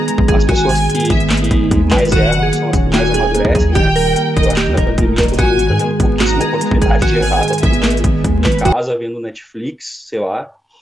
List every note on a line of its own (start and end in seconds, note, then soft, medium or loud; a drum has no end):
0.00 0.90 B3 medium
0.00 0.69 D#4 medium
0.00 0.26 G#4 medium
0.08 0.88 G#3 medium
0.08 closed hi-hat medium
0.18 0.48 G#1 loud
0.18 kick loud
0.28 0.68 D#3 medium
0.28 0.45 G#4 medium
0.28 kick loud
0.28 closed hi-hat medium
0.49 0.88 G#1 loud
0.49 1.51 G#2 medium
0.49 0.66 F#4 loud
0.49 1.06 G#5 loud
0.49 kick loud
0.49 closed hi-hat medium
0.69 1.71 D#3 medium
0.69 1.88 G#4 medium
0.69 open hi-hat medium
0.90 1.70 G#3 medium
0.90 closed hi-hat medium
0.95 closed hi-hat medium
1.00 closed hi-hat medium
1.05 closed hi-hat medium
1.10 1.49 G#1 loud
1.10 1.50 B3 loud
1.10 1.29 E5 medium
1.10 kick loud
1.10 closed hi-hat medium
1.20 closed hi-hat soft
1.30 2.12 D#4 medium
1.30 snare loud
1.30 clap medium
1.30 closed hi-hat medium
1.37 closed hi-hat medium
1.44 closed hi-hat soft
1.51 1.70 G#1 loud
1.51 2.12 B3 medium
1.51 kick medium
1.51 closed hi-hat medium
1.71 1.91 D#2 loud
1.71 2.12 G#3 loud
1.71 kick loud
1.71 closed hi-hat medium
1.91 2.11 G#1 loud
1.91 2.11 D#3 medium
1.91 2.08 B4 medium
1.91 kick loud
1.91 snare medium
1.91 clap medium
1.91 closed hi-hat medium
1.98 closed hi-hat medium
2.05 closed hi-hat medium
2.12 2.34 D#1 loud
2.12 3.14 D#3 loud
2.12 2.41 F#4 loud
2.12 2.51 F#5 loud
2.12 kick loud
2.12 closed hi-hat medium
2.32 2.52 F#1 loud
2.32 3.34 F#3 medium
2.32 closed hi-hat medium
2.43 2.91 G#4 medium
2.53 2.73 A#3 medium
2.53 closed hi-hat medium
2.73 3.42 D#1 loud
2.73 3.13 C#4 medium
2.73 kick loud
2.73 closed hi-hat medium
2.93 3.75 D#4 medium
2.93 3.10 F#4 medium
2.93 3.32 G#5 loud
2.93 snare loud
2.93 clap medium
2.93 closed hi-hat medium
3.14 3.75 C#4 medium
3.14 3.52 G#4 medium
3.14 closed hi-hat medium
3.34 3.75 A#3 loud
3.34 closed hi-hat medium
3.45 3.74 D#2 loud
3.45 kick loud
3.55 3.75 F#3 medium
3.55 3.72 G#4 medium
3.55 kick loud
3.55 closed hi-hat medium
3.75 4.15 D#1 loud
3.75 4.77 D#3 medium
3.75 3.92 G4 loud
3.75 4.33 G5 loud
3.75 kick loud
3.75 closed hi-hat medium
3.96 4.98 G3 medium
3.96 4.53 A#4 medium
3.96 open hi-hat medium
4.16 4.97 A#3 medium
4.16 closed hi-hat medium
4.37 4.69 D#1 loud
4.37 4.76 D#4 loud
4.37 4.56 D#5 medium
4.37 kick loud
4.37 closed hi-hat soft
4.43 closed hi-hat medium
4.50 closed hi-hat medium
4.57 4.74 G4 medium
4.57 5.39 D#5 medium
4.57 snare loud
4.57 clap medium
4.57 closed hi-hat medium
4.67 4.77 D#2 loud
4.77 4.97 D#1 loud
4.77 5.39 D#4 medium
4.77 5.35 A#4 medium
4.77 kick loud
4.77 closed hi-hat medium
4.98 5.17 D#1 loud
4.98 5.39 A#3 loud
4.98 kick loud
4.98 closed hi-hat medium
5.18 5.38 D#1 loud
5.18 5.39 G3 medium
5.18 kick loud
5.18 snare medium
5.18 clap medium
5.18 closed hi-hat medium
5.23 closed hi-hat medium
5.28 closed hi-hat medium
5.33 closed hi-hat soft
5.39 5.71 G#1 loud
5.39 6.41 G#2 medium
5.39 5.67 F#4 loud
5.39 5.77 G#5 loud
5.39 kick loud
5.39 closed hi-hat medium
5.59 6.61 D#3 medium
5.59 closed hi-hat medium
5.69 5.79 G#2 loud
5.69 6.17 G#4 medium
5.79 6.60 G#3 medium
5.79 closed hi-hat medium
6.00 6.39 G#1 loud
6.00 6.40 B3 medium
6.00 kick loud
6.00 closed hi-hat medium
6.20 7.22 D#4 medium
6.20 6.37 F#4 medium
6.20 6.59 A#5 medium
6.20 snare loud
6.20 clap medium
6.20 closed hi-hat medium
6.41 7.43 B3 medium
6.41 6.79 G#4 medium
6.41 closed hi-hat medium
6.61 7.42 G#3 loud
6.61 closed hi-hat medium
6.71 7.01 G#1 loud
6.71 kick loud
6.82 7.21 D#3 medium
6.82 6.98 G#4 medium
6.82 kick loud
6.82 closed hi-hat medium
7.02 7.41 G#1 loud
7.02 8.04 G#2 medium
7.02 7.19 F#4 loud
7.02 7.60 G#5 loud
7.02 kick loud
7.02 closed hi-hat medium
7.22 8.24 D#3 medium
7.22 8.41 G#4 medium
7.22 open hi-hat medium
7.43 8.23 G#3 medium
7.43 closed hi-hat medium
7.48 closed hi-hat medium
7.53 closed hi-hat medium
7.58 closed hi-hat medium
7.63 8.02 G#1 loud
7.63 8.03 B3 loud
7.63 7.83 E5 medium
7.63 kick loud
7.63 closed hi-hat medium
7.73 closed hi-hat soft
7.83 8.65 D#4 medium
7.83 snare loud
7.83 clap medium
7.83 closed hi-hat medium
7.91 closed hi-hat medium
7.97 closed hi-hat soft
8.04 8.24 G#1 loud
8.04 8.65 B3 medium
8.04 kick loud
8.04 closed hi-hat medium
8.24 8.44 D#2 loud
8.24 8.65 G#3 loud
8.24 kick loud
8.24 closed hi-hat medium
8.44 8.64 G#1 loud
8.44 8.64 D#3 medium
8.44 8.62 B4 medium
8.44 kick loud
8.44 snare medium
8.44 clap medium
8.44 closed hi-hat medium
8.52 closed hi-hat medium
8.59 closed hi-hat medium
8.65 8.72 D#1 loud
8.65 8.72 D#3 loud
8.65 8.72 F#4 loud
8.65 8.72 F#5 loud
8.65 kick loud
8.65 closed hi-hat medium